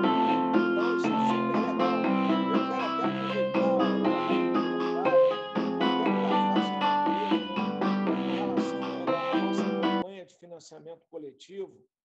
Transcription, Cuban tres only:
X:1
M:4/4
L:1/8
Q:1/4=120
K:C
V:1 name="Cuban tres"
A,2 F2 A F2 C- | C E C E2 c2 _A | C2 _A2 c A2 B,- | B, D B, D2 B2 G |
z2 G2 C G2 B, |]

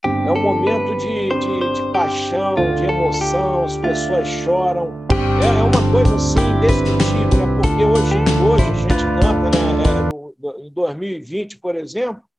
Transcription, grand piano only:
X:1
M:4/4
L:1/8
Q:1/4=95
K:Gmix
V:1 name="Grand piano"
[CDG]3 z [CDG]3 z | [A,DF]3 z [A,De]3 z | [CDG] [CDF] [CDA] [CDG] [CDE] [CDG] [CDG] [CDG] | [DFA] [DFB] [DFA] [DFc] [DFB] [DFA] [DFA] [DFB] |]
V:2 name="Grand piano" clef=bass
[G,,,G,,]8 | [D,,D,]8 | G,,3 z4 z | D,3 z4 z |]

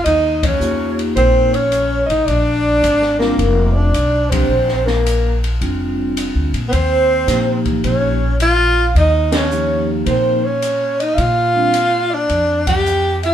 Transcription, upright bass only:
X:1
M:4/4
L:1/8
Q:"Swing" 1/4=108
K:Bb
V:1 name="Upright bass" clef=bass
E,,2 =E,,2 B,,,3 A,,, | B,,,2 _A,,,2 F,,,2 _C,,2 | B,,,4 F,,,2- (3F,,, D,, B,, | E,,2 B,,2 B,,,4 |
E,,4 B,,4 | B,,4 F,,4 |]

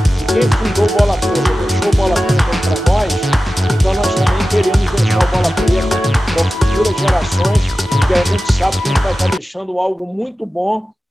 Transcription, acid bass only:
X:1
M:4/4
L:1/16
Q:"Swing 16ths" 1/4=128
K:F#m
V:1 name="Acid bass" clef=bass
F,, F,,, F,, C, F,, F,, F,, z F,, F,,, F,, C, F,, F,, F,, z | F,, F,,, F,, C, F,, F,, F,, z F,, F,,, F,, C, F,, F,, F,, z | F,, F,,, F,, C, F,, F,, F,, z F,, F,,, A,,2 F,, F,, E, F,,, | F,, F,,, F,, C, F,, F,, F,, z F,, F,,, F,, C, F,, F,, F,, z |
F,, F,,, F,, C, F,, F,, F,, z F,, F,,, F,, C, F,, F,, F,, z |]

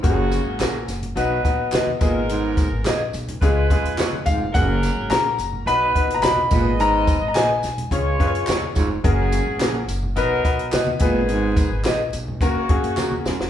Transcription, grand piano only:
X:1
M:4/4
L:1/16
Q:1/4=107
K:F#
V:1 name="Grand piano"
z16 | z12 z2 e2 | f4 a4 b3- b/2 a/2 b4 | a3- a/2 a/2 g8 z4 |
z16 | z16 |]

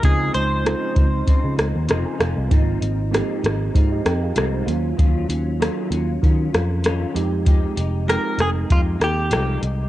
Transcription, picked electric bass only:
X:1
M:4/4
L:1/16
Q:"Swing 16ths" 1/4=97
K:Ab
V:1 name="Picked electric bass" clef=bass
D,,2 D,,3 z D,,2 z D, D,, E,, F,,, z F,,, C,, | A,,,2 A,,,3 z A,,,2 A,,2 F,,2 C,,2 E,,2 | E,,2 E,,3 z E,,2 E,2 F,,4 F,,2- | F,,2 F,,,3 z F,,,2 F,,2 E,,2 C,,2 C,,2 |]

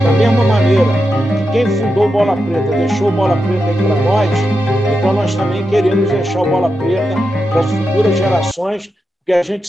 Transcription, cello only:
X:1
M:6/4
L:1/8
Q:1/4=169
K:Ab
V:1 name="Cello" clef=bass
D, B, C, C B, E, C, G, z G, C, C | E, A, C, C A, F, C, G, z G, C, z | E, A, C, C A, F, C, G, z G, C, z | D, z C, C B, E, C, G, z G, C, z |]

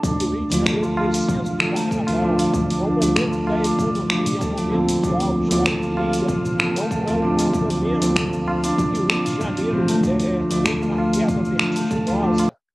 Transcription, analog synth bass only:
X:1
M:4/4
L:1/16
Q:1/4=96
K:Bblyd
V:1 name="Analog synth bass" clef=bass
D,,3 D,,4- D,, A,,,4- A,,, D,,3 | D,,3 D,,4- D,, z4 D,,4 | D,,3 D,,4- D,, A,,,4- A,,, D,,3 | D,,3 D,,4- D,, z4 C,, z A,,, A,,, |
D,,3 D,,4- D,, A,,,4- A,,, D,,3 |]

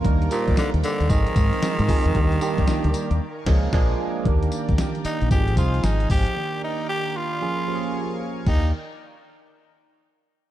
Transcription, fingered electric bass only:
X:1
M:4/4
L:1/16
Q:"Swing 16ths" 1/4=114
K:Eb
V:1 name="Fingered electric bass" clef=bass
E,,2 z D,, z E,, z E,, A,,, z A,, z2 A,, z _F,, | E,,2 z E,, z D,, z E,, z2 _D,,2 B,,,2 z2 | E,,2 z D,, z3 B,,, A,,,2 C,,2 A,,,2 A,,, z | z16 |
E,,2 z12 z2 |]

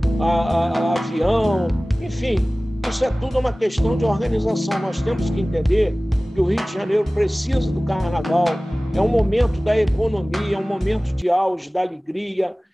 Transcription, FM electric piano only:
X:1
M:4/4
L:1/16
Q:"Swing 16ths" 1/4=64
K:Ddor
V:1 name="FM electric piano"
[C,G,A,B,E]3 [C,G,A,B,E]3 [C,G,A,B,E]8- [C,G,A,B,E]2 | [D,F,A,CE]3 [D,F,A,CE]3 [D,F,A,CE]8- [D,F,A,CE]2 | [D,F,A,CE]3 [D,F,A,CE]3 [D,F,A,CE]8- [D,F,A,CE]2 |]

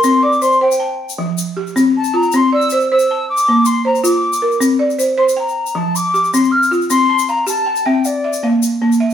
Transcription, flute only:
X:1
M:12/8
L:1/8
Q:3/8=105
K:Cmix
V:1 name="Flute"
c' d' c' g3 z4 a b | c' e'2 e'2 d'2 c' b d'3 | z3 c' b2 a d'2 c' f' z | c'2 b a2 g d2 z4 |]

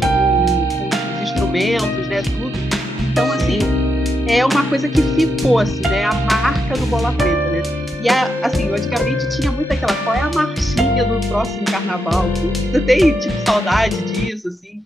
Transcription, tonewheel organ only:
X:1
M:4/4
L:1/8
Q:"Swing 16ths" 1/4=67
K:Cdor
V:1 name="Tonewheel organ"
[E,B,CG]8- | [E,B,CG]8 | [D,CF]8 | [F,B,G]8 |]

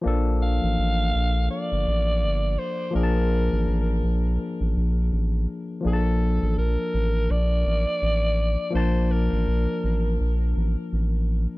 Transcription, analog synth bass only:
X:1
M:4/4
L:1/16
Q:"Swing 16ths" 1/4=83
K:Bb
V:1 name="Analog synth bass" clef=bass
B,,,3 A,,, A,,,2 B,,,2 z G,,, A,,,2 G,,,2 z2 | B,,,3 A,,, A,,,2 B,,,2 z A,,, B,,,2 A,,,2 z2 | B,,,3 A,,, B,,, z A,,,2 B,,,2 A,,, z A,,,3 z | B,,,3 A,,, B,,, z A,,,2 B,,,2 A,,, z A,,,3 z |]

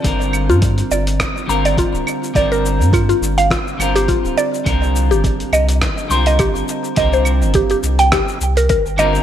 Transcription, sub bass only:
X:1
M:4/4
L:1/16
Q:"Swing 16ths" 1/4=104
K:Gm
V:1 name="Sub bass" clef=bass
G,,,3 G,,2 z G,,,2 z2 G,,,2 z D,,, z2 | G,,,3 G,,2 z G,,,2 z2 G,,,2 z D,,, z2 | C,,3 G,,,2 z C,,2 z2 C,,2 z G,,, z2 | C,,3 G,,,2 z C,,2 z2 C,,2 z G,,,2 z |]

